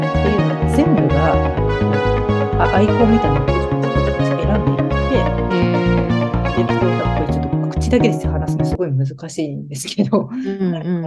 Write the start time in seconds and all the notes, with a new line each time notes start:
Already playing: D#3 A#3 C#4 D#4 F#4 C#5
0.02 C#4 C#5
0.14 D#2 C#5
0.26 A#3
0.38 D#3 D#5, muted clean electric guitar stroke
0.50 C#4
0.62 D#2
0.74 A#3
0.86 D#3, muted clean electric guitar stroke
0.98 D#3 D#4
1.09 D#2 C#4 C#5
1.22 muted clean electric guitar stroke
1.33 D#2 D#4 F#4 C#5
1.45 C#4
1.57 G#1 G#3 B3 D#4 G#4 B4
1.69 B4
1.81 G#2, muted clean electric guitar stroke
1.93 C#4 B4
2.05 G#1
2.17 B3
2.29 G#2 C#5, muted clean electric guitar stroke
2.41 C#4
2.52 G#1
2.64 B3 B4
2.76 G#2, muted clean electric guitar stroke
2.88 G#2 D#4 A#4
3.00 G#1 C#4 G#4
3.12 muted clean electric guitar stroke
3.24 G#1 D#4 G#4 B4
3.36 C#4
3.48 C#2 C#3 F3 G#3 C#4 F4 G#4 C#5
3.71 C#3, muted clean electric guitar stroke
3.83 A#3 C#5
3.95 C#2 C#5
4.07 G#3
4.19 C#3 D#5, muted clean electric guitar stroke
4.31 C#4
4.43 C#2
4.55 A#3
4.67 C#3, muted clean electric guitar stroke
4.79 C#3 D#4
4.91 C#2 C#4 C#5
5.02 muted clean electric guitar stroke
5.14 A#1 D3 A#3 D4 F4 A#4
5.26 D4
5.38 A#3
5.50 A#4
5.62 A#2, muted clean electric guitar stroke
5.74 D4 A#4
5.86 A#1
5.98 C#4
6.09 A#2 D5, muted clean electric guitar stroke
6.21 D4
6.33 A#1
6.45 C#4 C#5
6.57 A#2, muted clean electric guitar stroke
6.69 A#2 F4 A#4
6.81 A#2 D4 G#4
6.93 muted clean electric guitar stroke
7.05 A#1 D4 F4 A#4
7.17 D4
7.28 D#2 C#4 D#4 F#4
7.52 D#3
7.76 D#2
8.00 D#3 C#4 D#4 F#4
8.24 D#2
8.48 D#3
8.59 D#3 C#4 D#4 F#4
8.72 D#2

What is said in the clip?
ていうのも全部が、なんかこう、あアイコンみたいなのポチポチポチポチ選んでいって、へえ。プロジェクトをこれちょっと口だけで話すのすごい難しいんですけど、うんうん。